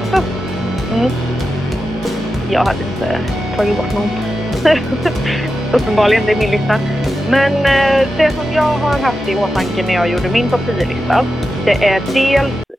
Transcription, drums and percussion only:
0.03 snare soft
0.16 kick loud
0.16 crash medium
0.48 crash medium
0.78 kick loud
0.78 crash medium
1.09 crash medium
1.39 kick loud
1.39 crash medium
1.72 kick loud
1.72 crash medium
2.03 snare medium
2.03 crash medium
2.34 kick loud
2.34 crash medium
2.66 kick loud
2.66 crash medium
2.96 crash medium
3.28 kick loud
3.28 crash medium
3.58 crash medium
3.90 kick loud
3.90 crash medium
4.22 crash medium
4.52 kick loud
4.52 snare medium
4.52 crash medium
4.84 crash medium
5.02 snare soft
5.15 kick loud
5.15 crash medium
5.47 crash medium
5.79 kick loud
5.79 crash medium
6.09 crash medium
6.40 kick loud
6.40 crash medium
6.73 crash medium
7.04 kick loud
7.04 snare loud
7.04 crash medium
7.35 crash medium
7.67 kick loud
7.67 crash medium
7.98 crash medium
8.30 kick loud
8.30 crash medium
8.61 crash medium
8.93 kick loud
8.93 crash medium
9.24 crash medium
9.55 kick medium
9.55 snare loud
9.55 crash medium
9.86 crash medium
10.18 kick loud
10.18 crash medium
10.49 crash soft
10.80 kick loud
10.80 crash medium
11.12 crash medium
11.43 kick loud
11.43 crash medium
11.74 kick loud
11.74 crash medium
12.06 snare medium
12.06 crash medium
12.37 kick loud
12.37 crash medium

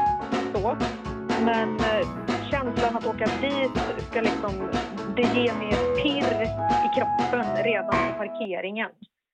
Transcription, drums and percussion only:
0.06 kick medium
0.06 closed hi-hat medium
0.20 snare soft
0.32 snare loud
0.32 closed hi-hat medium
0.55 kick loud
0.55 closed hi-hat medium
0.80 kick medium
0.80 snare loud
0.80 closed hi-hat medium
1.05 kick medium
1.05 closed hi-hat medium
1.29 snare loud
1.29 closed hi-hat medium
1.53 closed hi-hat medium
1.79 kick loud
1.79 snare loud
1.79 closed hi-hat medium
2.02 kick medium
2.02 closed hi-hat medium
2.28 snare loud
2.28 closed hi-hat medium
2.51 kick loud
2.51 closed hi-hat medium
2.76 kick medium
2.76 snare loud
2.76 closed hi-hat medium
3.01 closed hi-hat medium
3.26 snare loud
3.26 closed hi-hat medium
3.50 closed hi-hat medium
3.63 closed hi-hat soft
3.75 kick loud
3.75 snare loud
3.75 closed hi-hat medium
3.99 kick medium
3.99 closed hi-hat medium
4.12 closed hi-hat soft
4.24 snare loud
4.24 closed hi-hat medium
4.48 kick loud
4.48 closed hi-hat medium
4.72 kick medium
4.72 snare loud
4.72 closed hi-hat medium
4.98 closed hi-hat medium
5.23 snare loud
5.23 closed hi-hat medium
5.47 closed hi-hat medium
5.71 kick loud
5.71 snare loud
5.71 closed hi-hat medium
5.95 kick medium
5.95 closed hi-hat medium
6.08 snare soft
6.08 closed hi-hat medium
6.21 snare loud
6.21 closed hi-hat medium
6.44 kick loud
6.44 closed hi-hat medium
6.69 kick medium
6.69 snare loud
6.69 closed hi-hat medium
6.94 closed hi-hat medium
7.19 snare loud
7.19 closed hi-hat medium
7.43 closed hi-hat medium
7.55 closed hi-hat soft
7.92 kick medium
7.92 snare loud
7.92 crash medium

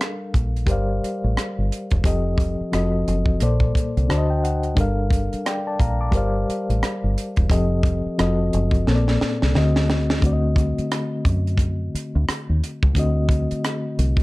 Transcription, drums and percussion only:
0.01 cross-stick loud
0.01 closed hi-hat medium
0.34 kick medium
0.34 closed hi-hat medium
0.57 closed hi-hat soft
0.67 kick medium
0.67 closed hi-hat medium
1.04 closed hi-hat medium
1.37 cross-stick medium
1.37 closed hi-hat medium
1.72 closed hi-hat medium
1.91 kick medium
1.91 closed hi-hat soft
2.04 kick loud
2.04 closed hi-hat medium
2.38 kick loud
2.38 closed hi-hat medium
2.73 cross-stick medium
2.73 closed hi-hat medium
3.08 closed hi-hat medium
3.26 kick medium
3.40 closed hi-hat medium
3.60 kick medium
3.75 kick medium
3.75 closed hi-hat medium
3.97 closed hi-hat soft
4.10 cross-stick medium
4.10 closed hi-hat medium
4.45 closed hi-hat medium
4.63 closed hi-hat soft
4.77 kick loud
4.77 closed hi-hat medium
5.10 kick loud
5.10 closed hi-hat medium
5.33 closed hi-hat soft
5.46 cross-stick loud
5.46 closed hi-hat medium
5.80 kick medium
5.80 closed hi-hat medium
6.12 kick medium
6.12 closed hi-hat medium
6.50 closed hi-hat medium
6.70 closed hi-hat soft
6.83 cross-stick loud
6.83 closed hi-hat medium
7.18 closed hi-hat medium
7.36 kick medium
7.36 closed hi-hat soft
7.50 kick loud
7.50 closed hi-hat medium
7.83 kick loud
7.83 closed hi-hat medium
8.19 cross-stick loud
8.19 closed hi-hat medium
8.53 closed hi-hat medium
8.71 kick medium
8.71 closed hi-hat soft
8.87 snare medium
9.08 snare soft
9.21 snare medium
9.42 snare medium
9.55 snare medium
9.76 snare medium
9.90 snare medium
10.10 snare medium
10.22 kick loud
10.22 closed hi-hat medium
10.56 kick loud
10.56 closed hi-hat medium
10.78 closed hi-hat soft
10.92 cross-stick loud
10.92 closed hi-hat medium
11.25 kick medium
11.25 closed hi-hat medium
11.47 closed hi-hat soft
11.58 kick medium
11.58 closed hi-hat medium
11.95 closed hi-hat medium
12.29 cross-stick loud
12.29 closed hi-hat medium
12.64 closed hi-hat medium
12.83 kick medium
12.95 kick loud
12.95 closed hi-hat loud
13.29 kick loud
13.29 closed hi-hat medium
13.51 closed hi-hat soft
13.64 cross-stick medium
13.64 closed hi-hat medium
13.99 closed hi-hat medium
14.17 kick medium

